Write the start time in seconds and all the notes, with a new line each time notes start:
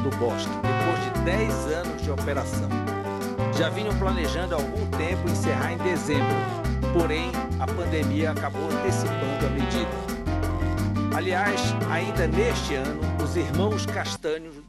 Already playing: G2 D3 D4 D5
0.12 D4, cowbell, high conga, long guiro, claves, maracas
0.28 G3 E4 G4 B4, maracas
0.46 D4, cowbell, high conga, short guiro, maracas
0.63 A2 C3 C4 F#4 C5, high conga, short guiro, maracas
0.80 cowbell, high conga, low conga, long guiro, claves, maracas
0.98 E3 E4 G4, high conga, low conga, maracas
1.15 C2 E4, cowbell, high conga, short guiro, claves, maracas
1.31 C3 C4 C5, high conga, short guiro, maracas
1.49 C3 C4 C5, cowbell, high conga, long guiro, maracas
1.67 high conga, maracas
1.84 E3 E4 G4, cowbell, high conga, short guiro, claves, maracas
2.01 F2, short guiro, maracas
2.18 A2 A3 A4, cowbell, high conga, long guiro, maracas
2.35 C3 C4 D#4, high conga, claves, maracas
2.52 G2, cowbell, high conga, short guiro, maracas
2.69 D3 D4 F#4 D5, high conga, short guiro, maracas
2.87 G4, cowbell, high conga, long guiro, claves, maracas
3.04 G3 D4 G4 B4, high conga, maracas
3.21 B3, cowbell, high conga, short guiro, maracas
3.38 A2 C3 G3 C4 C5, high conga, short guiro, maracas
3.55 F#3, cowbell, high conga, low conga, long guiro, claves, maracas
3.72 E3 E4 G5, high conga, maracas
3.90 C2, cowbell, high conga, short guiro, claves, maracas
4.07 C3 C4 C5, high conga, short guiro, maracas
4.23 C3 C4 C5, cowbell, high conga, long guiro, maracas
4.41 high conga, maracas
4.58 E3 E4 G4, cowbell, high conga, short guiro, claves, maracas
4.75 F2, high conga, short guiro, maracas
4.93 A2 A3 C4 A4, cowbell, high conga, long guiro, maracas
5.10 F2 C3 D#3 C4 D#4, high conga, claves, maracas
5.27 G2 G3, cowbell, high conga, short guiro, maracas
5.43 D3 C4 D4 D5, high conga, short guiro, maracas
5.61 B3, cowbell, high conga, long guiro, claves, maracas
5.78 G3 D4 G4 B4, high conga, maracas
5.96 G4, cowbell, high conga, short guiro, maracas
6.09 B4
6.13 A2 C3 C4 C5, short guiro, maracas
6.21 G4
6.30 cowbell, high conga, low conga, long guiro, claves, maracas
6.48 E3 E4 G4, high conga, maracas
6.64 C2, cowbell, high conga, short guiro, claves, maracas
6.82 C3 C4 C5, high conga, short guiro, maracas
6.99 C3 C4 C5, cowbell, high conga, long guiro, maracas
7.17 B3, high conga, maracas
7.33 E3 C4 E4 G4, cowbell, high conga, short guiro, claves, maracas
7.50 F2, high conga, short guiro, maracas
7.68 A2 A3 A4, cowbell, high conga, long guiro, maracas
7.85 F2 C3 C4 D#4, high conga, claves, maracas
8.02 G2, cowbell, high conga, short guiro, maracas
8.19 D3 D4 D5, high conga, short guiro, maracas
8.36 cowbell, high conga, long guiro, claves, maracas
8.53 G3 G4 B4, high conga, maracas
8.70 D3 G3 B3 D4 D5, cowbell, high conga, short guiro, maracas
8.88 A2 E3 E4 G4, short guiro, maracas
9.05 C3 E3 A3, cowbell, high conga, low conga, long guiro, claves, maracas
9.22 E3 E4 G4, high conga, low conga, maracas
9.40 C2, cowbell, high conga, short guiro, claves, maracas
9.57 C3 E3 F#3 E4 G4, high conga, short guiro, maracas
9.74 C3 C4 C5, cowbell, high conga, long guiro, maracas
9.91 E3 E4 G4, high conga, maracas
10.08 cowbell, high conga, short guiro, claves, maracas
10.26 F2 A2 C3 D#3 F3 D#4 F4, high conga, short guiro, maracas
10.43 cowbell, high conga, long guiro, maracas
10.60 F2 D#3 D#4 F4, high conga, claves, maracas
10.77 G2, cowbell, high conga, short guiro, maracas
10.94 D3 D4 D5, high conga, short guiro, maracas
11.12 cowbell, high conga, long guiro, claves, maracas
11.29 G3 G4 B4, high conga, maracas
11.46 D3 G3 B3 D4 D5, cowbell, high conga, short guiro, maracas
11.63 A2 E3 E4 G4, short guiro, maracas
11.81 C3 E3 A3, cowbell, high conga, low conga, long guiro, claves, maracas
11.99 E3 E4 G4, maracas
12.15 C2, cowbell, high conga, short guiro, claves, maracas
12.32 C3 E3 F#3 E4 G4, high conga, short guiro, maracas
12.50 C3 C4 C5, cowbell, high conga, long guiro, maracas
12.67 E3 E4 G4, maracas
12.84 cowbell, high conga, short guiro, claves, maracas
13.02 F2 A2 C3 D#3 F3 D#4 F4, high conga, short guiro, maracas
13.19 cowbell, high conga, long guiro, maracas
13.36 D#3 D#4 F4, high conga, claves, maracas
13.54 G2, cowbell, high conga, short guiro, maracas
13.71 D3 D4 D5, high conga, short guiro, maracas
13.88 cowbell, high conga, long guiro, claves, maracas
14.05 G3 G4 B4, high conga, maracas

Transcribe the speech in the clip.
do Bosque, depois de 10 anos de operação. Já vinham planejando há algum tempo encerrar em dezembro, porém a pandemia acabou antecipando a medida. Aliás, ainda neste ano, os irmãos Castanhos